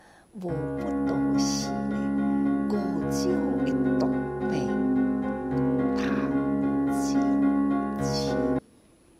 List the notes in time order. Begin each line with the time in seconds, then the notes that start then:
0.48 C#2
0.77 G#3 C#4 F4
1.06 G#3 C#4 F4
1.34 G#3 C#4 F4
1.61 G#3 C#4
1.65 F4
1.91 G#3 C#4 F4
2.17 G#3 C#4 F4
2.45 G#3 C#4 F4
2.73 G#3 C#4 F4
3.01 C#2
3.28 G#3 C4 F#4
3.58 G#3 C4 F#4
3.84 G#3 C4 F#4
4.12 G#3 C4 F#4
4.40 G#3 C4 F#4
4.67 G#3 C4 F#4
4.95 G#3 C4 F#4
5.22 G#3 C4 F#4
5.51 C#2
5.78 G#3 C#4 F4
6.06 G#3 C#4 F4
6.31 G#3 C#4
6.37 F4
6.62 G#3 C#4 F4
6.87 G#3 C#4 F4
7.14 G#3 C#4 F4
7.42 G#3 C#4 F4
7.70 G#3 C#4 F4
7.98 C#2
8.27 G#3 C4 F#4
8.55 G#3